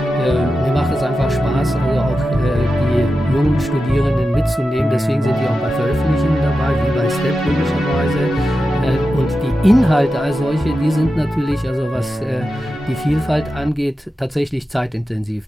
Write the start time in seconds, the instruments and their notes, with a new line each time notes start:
Already playing: analog polysynth C#3 D3 G#3 F#4, soft synth lead D5
0.31 fretless electric bass E2, soft synth lead E5
0.76 fretless electric bass E2
0.99 muted fretless electric bass stroke
1.20 fretless electric bass B1, soft synth lead E5
1.65 analog polysynth C#3 D3 A3 E4
2.10 soft synth lead D5
2.34 fretless electric bass A1
2.53 fretless electric bass F#1, analog polysynth C#3 D3 A3 E4
3.45 fretless electric bass F#1
3.89 fretless electric bass A1, soft synth lead C#5
4.34 fretless electric bass A1, soft synth lead E5
4.79 fretless electric bass A2
5.22 analog polysynth D3 A3 C#4 F#4, soft synth lead E5
5.68 soft synth lead C#5, muted fretless electric bass stroke
5.92 fretless electric bass D2
6.12 soft synth lead C#5
7.01 analog polysynth D3 F#3 C#4 F#4
7.46 fretless electric bass E2, soft synth lead B4
7.92 fretless electric bass E2
8.16 muted fretless electric bass stroke
8.36 fretless electric bass B1, soft synth lead A4
8.81 analog polysynth D3 A3 C#4 E4
9.26 soft synth lead B4
9.50 fretless electric bass A1
9.70 fretless electric bass A1, analog polysynth D3 A3 C#4 E4
10.61 fretless electric bass D2
11.05 fretless electric bass A1, soft synth lead A4
11.50 fretless electric bass A1, soft synth lead C#5
11.95 fretless electric bass A2
12.38 analog polysynth C#3 D3 A3 F#4, soft synth lead F#5
12.85 muted fretless electric bass stroke
13.08 fretless electric bass D2
13.30 soft synth lead E5